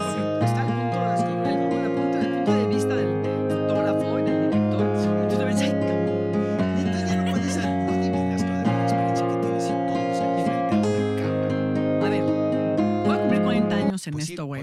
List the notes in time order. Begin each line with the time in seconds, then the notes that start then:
Already playing: F#2 D#3 D#4 G#4
0.15 G#2
0.41 A#2 F4
0.68 A#3
0.92 F3
1.19 A#3
1.45 C#4
1.71 F4
1.97 C#4
2.21 A#3
2.47 G#2 G#4
2.72 C4
2.98 D#3
3.24 C4
3.49 D#4
3.75 G#4
4.01 D#4
4.27 C4
4.52 G#2 F4
4.79 G#3
5.03 F3
5.30 G#3
5.56 C#4
5.81 F4
6.07 C#4
6.33 G#3
6.58 F#2 F#4
6.85 A#3
7.10 F#3
7.36 A#3
7.63 C#4
7.88 F#4
8.13 C#4
8.39 A#3
8.65 A#2 F3 A#3 C#4 F4
8.92 A#3
9.17 F3
9.43 A#3
9.69 C#4
9.95 F4
10.20 C#4
10.46 A#3
10.72 G#2 F4
10.83 G#4
10.98 C4
11.24 D#3
11.50 C4
11.75 D#4
12.01 G#4
12.28 D#4
12.52 C4
12.77 G#2 F4
13.05 G#3
13.29 F3
13.55 G#3
13.81 C#4